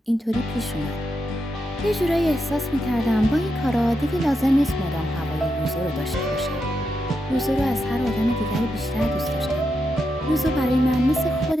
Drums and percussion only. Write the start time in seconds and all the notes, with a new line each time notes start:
3.24 kick
4.20 snare
4.68 kick
5.65 snare
6.13 kick, crash
6.37 ride
6.62 ride
7.10 snare, ride
7.58 kick, ride
8.07 ride
8.55 snare, ride
9.02 kick, ride
9.27 ride
9.50 ride
9.98 snare, ride
10.46 kick, ride
10.93 ride
11.42 snare, ride